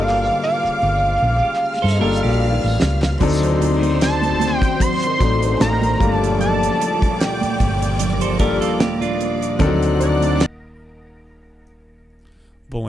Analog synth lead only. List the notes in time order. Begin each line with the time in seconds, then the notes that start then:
0.03 F5
0.43 F5
1.94 D#5
4.02 A5
4.57 G5
4.81 C6
5.61 A#5
6.13 A5
6.41 A5
7.20 G5
10.00 D5